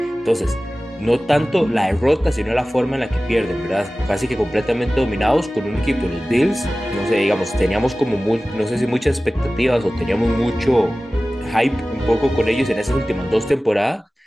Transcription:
0.00 0.40 F3 soft
0.00 0.40 C#4 medium
0.00 0.43 F4 medium
0.00 0.44 F4 medium
0.00 0.40 C#5 soft
0.43 0.52 A#1 medium
0.43 1.88 F3 medium
0.43 1.90 A#3 medium
0.43 1.88 C#4 medium
0.43 0.71 C#5 soft
0.43 1.99 C#5 medium
0.43 1.99 C#5 soft
0.43 taiko medium
0.73 0.82 A#1 soft
0.73 0.81 A#4 soft
1.03 1.11 A#1 soft
1.03 1.11 F4 soft
1.32 1.40 A#1 medium
1.32 1.60 C#5 soft
1.32 taiko mid medium
1.62 1.70 A#1 soft
1.62 1.70 A#4 soft
1.62 taiko high medium
1.91 taiko low medium
2.20 2.29 B1 soft
2.20 5.71 D#3 soft
2.20 3.08 B3 medium
2.20 5.71 B3 soft
2.20 2.50 B4 soft
2.20 5.71 D#5 soft
2.20 5.71 F#5 medium
2.20 taiko medium
2.51 2.59 B1 soft
2.51 2.59 F#4 soft
2.81 2.89 B1 soft
2.81 2.89 D#4 soft
3.11 3.19 B1 medium
3.11 3.99 F3 medium
3.11 4.00 F4 medium
3.11 3.39 B4 medium
3.11 taiko medium
3.40 3.48 B1 soft
3.40 3.48 F#4 soft
3.99 4.07 B1 medium
3.99 4.86 D#4 medium
3.99 4.27 B4 medium
3.99 taiko medium
4.28 4.36 B1 soft
4.28 4.36 F#4 soft
4.57 4.65 B1 medium
4.57 4.66 D#4 medium
4.86 4.94 B1 medium
4.86 5.73 D#4 medium
4.86 5.15 B4 medium
4.86 taiko medium
5.16 5.24 B1 medium
5.16 5.25 F#4 medium
5.73 5.82 G#1 medium
5.73 9.02 D#3 medium
5.73 6.64 B3 medium
5.73 9.01 B3 medium
5.73 6.65 B3 medium
5.73 6.03 B4 medium
5.73 9.11 D#5 medium
5.73 9.11 G#5 medium
5.73 taiko medium
6.03 6.11 G#1 medium
6.03 6.12 G#4 medium
6.34 6.42 G#1 medium
6.34 6.42 D#4 medium
6.64 6.72 G#1 medium
6.64 7.55 F4 medium
6.64 6.93 B4 medium
6.64 taiko medium
6.94 7.02 G#1 soft
6.94 7.03 G#4 soft
7.54 7.63 G#1 medium
7.54 9.02 D#4 soft
7.54 9.06 D#4 medium
7.54 7.83 B4 soft
7.54 taiko medium
7.85 7.93 G#1 soft
7.85 7.93 G#4 soft
8.14 8.22 G#1 soft
8.14 8.23 D#4 soft
8.44 8.52 G#1 soft
8.44 8.74 B4 soft
8.44 taiko low-mid medium
8.75 8.83 G#1 soft
8.75 8.83 G#4 soft
8.75 taiko high medium
9.06 taiko low medium
9.35 9.44 A#1 medium
9.35 9.43 A#2 medium
9.35 10.20 A#2 medium
9.35 11.09 F3 medium
9.35 11.08 A#3 medium
9.35 11.09 C#4 medium
9.35 9.64 F4 medium
9.35 11.09 F4 medium
9.35 11.08 A#4 medium
9.35 11.09 A#4 medium
9.35 9.64 C#5 medium
9.35 11.09 C#5 medium
9.35 11.09 F5 medium
9.35 taiko medium
9.65 9.73 A#1 soft
9.65 9.74 A#2 soft
9.65 9.74 C#4 soft
9.65 9.73 A#4 soft
9.95 10.03 A#1 soft
9.95 10.03 A#2 soft
9.95 10.04 A#3 soft
9.95 10.03 F4 soft
9.95 taiko low soft
10.24 10.32 A#1 medium
10.24 10.33 A#2 medium
10.24 10.52 F4 medium
10.24 10.52 C#5 medium
10.24 taiko medium
10.53 10.61 A#1 soft
10.53 10.62 C#4 soft
10.53 10.62 A#4 soft
10.53 taiko low soft
10.83 10.91 A#1 soft
10.83 10.91 A#2 soft
10.83 10.91 A#3 soft
10.83 10.91 F4 medium
11.12 11.21 G#1 medium
11.12 11.20 G#2 medium
11.12 12.85 D#3 medium
11.12 11.98 B3 medium
11.12 12.88 D#4 medium
11.12 12.84 D#4 medium
11.12 11.39 G#4 medium
11.12 12.88 G#4 medium
11.12 11.39 B4 medium
11.12 11.99 B4 medium
11.12 12.88 B4 medium
11.12 12.01 B4 medium
11.12 12.88 D#5 medium
11.12 taiko medium
11.41 11.50 G#1 soft
11.41 11.49 G#2 soft
11.41 11.50 D#4 soft
11.41 11.49 G#4 soft
11.70 11.80 G#1 soft
11.70 11.80 G#2 soft
11.70 11.78 B3 soft
11.70 11.78 D#4 soft
11.70 taiko low soft
12.00 12.08 G#1 medium
12.00 12.09 G#2 medium
12.00 12.86 D#4 medium
12.00 12.27 G#4 medium
12.00 12.27 B4 medium
12.00 12.88 D#5 medium
12.00 taiko medium
12.29 12.38 G#1 soft
12.29 12.38 G#2 soft
12.29 12.37 D#4 soft
12.29 12.37 G#4 soft
12.29 taiko low medium
12.59 12.67 G#1 soft
12.59 12.68 G#2 soft
12.59 12.67 B3 soft
12.59 12.67 D#4 medium
12.87 12.97 F#1 medium
12.87 12.96 F#2 medium
12.87 13.52 F#3 medium
12.87 13.52 A#3 medium
12.87 13.52 C#4 medium
12.87 13.52 F#4 medium
12.87 13.52 A#4 medium
12.87 13.16 A#4 medium
12.87 13.15 C#5 medium
12.87 13.52 C#5 medium
12.87 13.52 F#5 medium
12.87 taiko medium
13.18 13.26 F#1 soft
13.18 13.26 F#2 soft
13.18 13.26 F#4 soft
13.18 13.26 A#4 soft
13.47 13.52 F#1 soft
13.47 13.52 F#2 soft
13.47 13.52 C#4 soft
13.47 13.52 F#4 soft

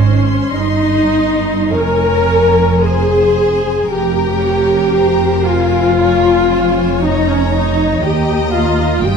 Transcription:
0.00 0.48 G#1 medium
0.00 0.48 G#2 medium
0.00 0.53 C#4 medium
0.00 0.49 C5 medium
0.00 0.52 C#5 medium
0.00 1.68 C6 medium
0.51 1.69 G1 medium
0.51 1.69 G2 medium
0.51 1.72 D#4 medium
0.51 1.73 D#4 medium
0.51 1.74 D#5 medium
0.51 1.71 D#5 medium
1.71 3.88 F1 medium
1.71 3.88 F2 medium
1.71 2.82 A#4 medium
1.71 2.79 C#5 medium
1.71 2.78 C#5 medium
1.71 2.80 G#5 medium
1.71 2.84 A#5 medium
2.81 3.89 G#4 medium
2.81 3.89 C5 medium
2.81 3.86 G#5 medium
2.81 3.87 G#5 medium
3.87 7.99 F1 medium
3.87 7.99 F2 medium
3.87 5.44 G4 medium
3.87 4.40 A#4 medium
3.87 5.96 A#4 medium
3.87 5.48 G5 medium
3.87 4.92 A#5 medium
4.40 4.93 C#5 medium
4.94 6.00 C5 medium
4.94 5.46 A#5 medium
5.46 6.99 F4 medium
5.46 7.02 F4 medium
5.46 6.76 F5 medium
5.46 5.98 G#5 medium
5.99 6.51 A#4 medium
5.99 6.50 C#5 medium
5.99 7.00 G#5 medium
6.51 7.03 C5 medium
6.51 8.03 C#5 medium
7.01 7.27 D#4 medium
7.01 8.01 C#5 medium
7.01 7.29 D#5 medium
7.01 8.01 A#5 medium
7.27 7.52 C#4 medium
7.27 7.53 C#4 medium
7.27 7.53 C#5 medium
7.52 8.02 D#4 medium
7.52 7.88 D#4 medium
7.52 8.04 D#5 medium
8.02 9.02 D#2 medium
8.02 8.53 G4 medium
8.02 9.02 D#5 medium
8.02 9.04 D#5 medium
8.02 8.53 G5 medium
8.02 9.02 A#5 medium
8.52 9.04 F4 medium
8.52 9.03 F4 medium
8.52 9.03 F5 medium
9.03 9.16 G1 medium
9.03 9.16 G2 medium
9.03 9.16 G4 medium
9.03 9.16 D#5 medium
9.03 9.16 G5 medium

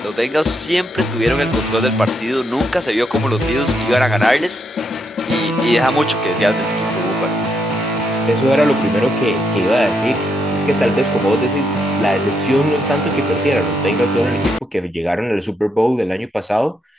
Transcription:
0.18 ride medium
0.18 tambourine medium
0.46 kick loud
0.46 snare loud
0.46 ride loud
0.46 tambourine soft
0.72 ride medium
0.72 tambourine medium
0.98 1.21 A2 medium
0.98 snare loud
0.98 ride loud
0.98 tambourine loud
1.26 1.52 E3 loud
1.26 kick loud
1.26 ride medium
1.26 tambourine medium
1.52 1.78 A2 loud
1.52 kick loud
1.52 snare loud
1.52 crash loud
1.52 tambourine medium
1.79 2.02 A2 medium
1.79 ride medium
1.79 tambourine soft
2.07 snare loud
2.07 ride loud
2.07 tambourine loud
2.34 ride medium
2.34 tambourine medium
2.60 kick loud
2.60 snare loud
2.60 ride loud
2.60 tambourine soft
2.88 ride medium
2.88 tambourine medium
3.14 3.37 A2 medium
3.14 snare loud
3.14 ride loud
3.14 tambourine loud
3.40 3.67 E3 loud
3.40 kick loud
3.40 ride medium
3.40 tambourine medium
3.68 3.94 A2 loud
3.68 kick loud
3.68 snare loud
3.68 ride loud
3.68 tambourine medium
3.95 4.17 A2 medium
3.95 ride medium
3.95 tambourine soft
4.22 snare loud
4.22 ride loud
4.22 tambourine loud
4.50 ride medium
4.50 tambourine medium
4.77 snare medium
4.77 tambourine soft
4.90 snare medium
5.03 tambourine medium
5.17 snare medium
5.30 5.83 E3 loud
5.30 snare medium
5.30 tambourine loud
5.58 snare loud
5.58 tambourine medium
5.71 snare medium
5.83 6.36 A2 loud
5.83 6.38 E3 loud
5.83 6.38 A3 loud
6.36 6.63 A2 medium
6.36 6.64 E3 medium
6.36 6.65 A3 medium
6.64 6.89 A2 loud
6.64 6.89 E3 loud
6.64 6.90 A3 loud
6.90 7.44 A2 loud
6.90 7.45 E3 loud
6.90 7.46 A3 loud
7.45 7.70 A2 medium
7.45 7.71 E3 medium
7.45 7.72 A3 medium
7.71 7.97 A2 loud
7.71 7.98 E3 loud
7.71 7.99 A3 loud
7.98 8.51 A2 loud
7.98 8.52 E3 loud
7.98 8.52 A3 loud
8.53 8.79 A2 medium
8.53 8.80 E3 medium
8.53 8.81 A3 medium
8.80 9.04 A2 medium
8.80 9.04 E3 loud
8.80 9.06 A3 loud
9.05 9.57 A2 medium
9.05 9.58 E3 loud
9.05 9.59 A3 loud
9.59 9.86 A2 medium
9.59 9.86 E3 medium
9.59 9.87 A3 medium
9.87 10.13 A2 loud
9.87 10.13 E3 loud
9.87 10.14 A3 loud
10.13 10.66 G2 loud
10.13 10.67 D3 loud
10.13 10.68 G3 loud
10.67 10.94 G2 medium
10.67 10.95 D3 medium
10.67 10.96 G3 medium
10.95 11.19 G2 loud
10.95 11.20 D3 medium
10.95 11.21 G3 loud
11.21 11.74 G2 loud
11.21 11.75 D3 loud
11.21 11.75 G3 loud
11.75 12.01 G2 medium
11.75 12.01 D3 medium
11.75 12.02 G3 medium
12.02 12.28 G2 loud
12.02 12.30 D3 loud
12.02 12.30 G3 loud
12.30 12.82 G2 loud
12.30 12.82 D3 loud
12.30 12.83 G3 loud
12.83 13.09 G2 medium
12.83 13.11 D3 medium
12.83 13.12 G3 loud
13.10 13.34 G2 loud
13.10 13.35 D3 medium
13.10 13.35 G3 loud
13.35 13.89 G2 medium
13.35 13.90 D3 loud
13.35 13.91 G3 loud
13.91 14.16 G2 medium
13.91 14.16 D3 medium
13.91 14.17 G3 medium
14.17 14.42 G2 loud
14.17 14.42 D3 loud
14.17 14.43 G3 loud
14.43 14.59 A2 loud
14.43 14.59 E3 loud
14.43 14.59 A3 loud
14.43 kick loud
14.43 snare loud
14.43 crash loud

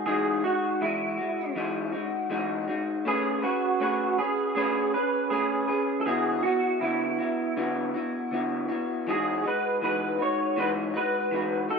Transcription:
0.06 0.44 E3 medium
0.06 0.44 G#3 medium
0.06 0.44 D#4 medium
0.06 0.43 F#4 medium
0.06 0.44 G#4 medium
0.44 0.81 G#3 soft
0.44 0.82 D#4 soft
0.44 0.82 F#4 soft
0.44 0.83 F#4 medium
0.81 1.19 E3 medium
0.81 1.20 G#3 medium
0.81 1.53 E4 medium
0.81 1.16 F#4 medium
1.18 1.55 G#3 soft
1.18 1.56 F#4 medium
1.55 1.94 E3 medium
1.55 1.94 G#3 medium
1.55 1.93 D#4 medium
1.55 1.91 F#4 medium
1.92 2.29 G#3 soft
1.92 2.30 D#4 soft
1.92 2.31 F#4 medium
2.30 2.68 E3 medium
2.30 2.69 G#3 medium
2.30 2.68 D#4 medium
2.30 2.67 F#4 medium
2.68 3.05 G#3 soft
2.68 3.06 D#4 medium
2.68 3.06 F#4 medium
3.05 3.44 A3 medium
3.05 3.44 C#4 medium
3.05 3.43 G#4 medium
3.05 3.41 B4 medium
3.42 3.80 C#4 soft
3.42 3.79 F#4 medium
3.42 3.81 G#4 soft
3.42 3.81 B4 medium
3.80 4.19 A3 medium
3.80 4.19 C#4 medium
3.80 4.18 F#4 medium
3.80 4.19 G#4 medium
3.80 4.17 B4 medium
4.18 4.56 C#4 soft
4.18 4.54 G#4 medium
4.18 4.56 G#4 soft
4.18 4.56 B4 medium
4.55 4.94 A3 medium
4.55 4.94 C#4 medium
4.55 4.91 G#4 loud
4.55 4.94 G#4 medium
4.55 4.92 B4 medium
4.93 5.31 C#4 soft
4.93 5.31 G#4 soft
4.93 5.32 B4 soft
4.93 5.29 B4 medium
5.30 5.69 A3 medium
5.30 5.69 C#4 medium
5.30 6.01 G#4 medium
5.30 5.68 G#4 medium
5.30 5.66 B4 medium
5.68 6.07 C#4 soft
5.68 6.07 G#4 soft
5.68 6.06 B4 medium
6.01 6.05 A4 medium
6.06 6.44 D3 medium
6.06 6.44 B3 medium
6.06 6.45 E4 medium
6.06 6.42 F#4 medium
6.06 6.45 G#4 medium
6.43 6.82 E4 soft
6.43 6.79 F#4 medium
6.43 6.82 F#4 soft
6.47 6.81 B3 soft
6.81 7.19 D3 medium
6.81 7.20 B3 medium
6.81 7.53 E4 medium
6.81 7.19 E4 medium
6.81 7.17 F#4 medium
7.19 7.56 B3 soft
7.19 7.57 E4 soft
7.19 7.57 F#4 soft
7.57 7.94 D3 medium
7.57 7.95 B3 medium
7.57 7.95 E4 medium
7.57 7.93 F#4 medium
7.94 8.32 B3 soft
7.94 8.33 E4 soft
7.94 8.32 F#4 medium
8.31 8.69 D3 medium
8.31 8.70 B3 medium
8.31 8.69 E4 medium
8.31 8.67 F#4 medium
8.68 9.07 B3 soft
8.68 9.07 E4 soft
8.68 9.06 F#4 medium
9.07 9.44 E3 medium
9.07 9.45 G#3 medium
9.07 9.45 D#4 medium
9.07 9.42 F#4 medium
9.07 9.47 G#4 loud
9.44 9.82 G#3 soft
9.44 9.83 D#4 soft
9.44 9.82 F#4 soft
9.44 9.81 B4 medium
9.82 10.19 E3 medium
9.82 10.20 G#3 medium
9.82 10.20 D#4 medium
9.82 10.17 F#4 medium
9.82 10.22 B4 medium
10.19 10.56 G#3 soft
10.19 10.57 D#4 soft
10.19 10.57 F#4 soft
10.19 10.60 C#5 medium
10.56 10.94 E3 medium
10.56 10.95 G#3 medium
10.56 10.95 D#4 medium
10.56 10.93 F#4 medium
10.56 10.70 B4 medium
10.94 11.32 G#3 soft
10.94 11.33 D#4 soft
10.94 11.32 F#4 soft
10.94 11.67 B4 loud
11.31 11.69 E3 medium
11.31 11.70 G#3 medium
11.31 11.69 D#4 medium
11.31 11.67 F#4 medium
11.69 11.79 D#4 soft
11.69 11.79 F#4 soft
11.69 11.79 A4 medium

